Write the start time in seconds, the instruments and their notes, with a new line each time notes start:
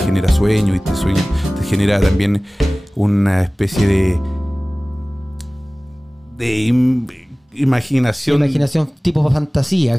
Already playing: upright bass D2, grand piano F3 G3 C4 F4
0.00 grand piano E5, closed hi-hat, low conga
0.27 upright bass D2, grand piano F3 G3 C4 G4, kick, closed hi-hat
0.43 muted upright bass stroke
0.57 upright bass A1, closed hi-hat
0.73 muted upright bass stroke
0.85 upright bass D2, grand piano F3 G3 C4 E4, closed hi-hat
1.02 upright bass D2
1.15 snare, closed hi-hat
1.30 upright bass D2
1.43 grand piano F3 G3 C4 D4, closed hi-hat
1.74 closed hi-hat
2.02 upright bass D2, grand piano A3 C4 D4, kick, snare
2.60 upright bass D2, grand piano A3 C4 D4, kick, snare
3.72 grand piano F3 G3
3.76 upright bass D2, grand piano C4 E4, snare, floor tom